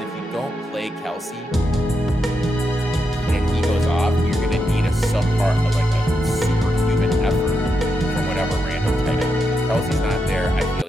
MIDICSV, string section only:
0, 0, Header, 1, 2, 480
1, 0, Start_track
1, 0, Key_signature, 4, "major"
1, 0, Tempo, 697674
1, 1060, Time_signature, 4, 2, 24, 8
1, 7442, End_track
2, 0, Start_track
2, 0, Title_t, "String section"
2, 0, Program_c, 0, 48
2, 0, Note_on_c, 0, 52, 74
2, 0, Note_on_c, 0, 57, 69
2, 0, Note_on_c, 0, 61, 65
2, 0, Note_on_c, 0, 66, 64
2, 1030, Note_off_c, 0, 66, 0
2, 1032, Note_off_c, 0, 57, 0
2, 1039, Note_off_c, 0, 52, 0
2, 1039, Note_off_c, 0, 61, 0
2, 1063, Note_on_c, 0, 83, 91
2, 1065, Note_on_c, 0, 68, 85
2, 1065, Note_on_c, 0, 75, 74
2, 2962, Note_off_c, 0, 83, 0
2, 2963, Note_off_c, 0, 68, 0
2, 2963, Note_off_c, 0, 75, 0
2, 2988, Note_on_c, 0, 78, 78
2, 2988, Note_on_c, 0, 84, 92
2, 2989, Note_on_c, 0, 69, 82
2, 4885, Note_off_c, 0, 84, 0
2, 4906, Note_on_c, 0, 75, 78
2, 4906, Note_on_c, 0, 83, 91
2, 6797, Note_off_c, 0, 69, 0
2, 6804, Note_off_c, 0, 75, 0
2, 6804, Note_off_c, 0, 83, 0
2, 6814, Note_on_c, 0, 85, 92
2, 6815, Note_on_c, 0, 76, 76
2, 6817, Note_on_c, 0, 69, 82
2, 7442, Note_off_c, 0, 69, 0
2, 7442, Note_off_c, 0, 76, 0
2, 7442, Note_off_c, 0, 78, 0
2, 7442, Note_off_c, 0, 85, 0
2, 7442, End_track
0, 0, End_of_file